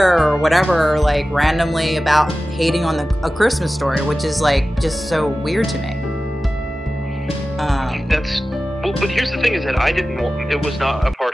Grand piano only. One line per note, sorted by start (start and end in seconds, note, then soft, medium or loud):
0.00 0.20 G5 medium
0.17 1.39 F5 medium
1.43 2.29 E5 medium
2.27 2.36 C5 medium
2.69 3.92 D5 medium
3.94 4.73 D5 medium
4.77 4.84 C#5 medium
4.85 4.91 D5 medium
4.92 5.63 C#5 medium
5.62 6.43 E5 medium
6.45 7.30 E5 medium
7.28 8.13 C#5 medium
8.10 8.53 C5 medium
8.52 8.91 D5 medium
8.94 9.74 C5 medium
9.75 10.15 C5 medium
10.18 10.98 D5 medium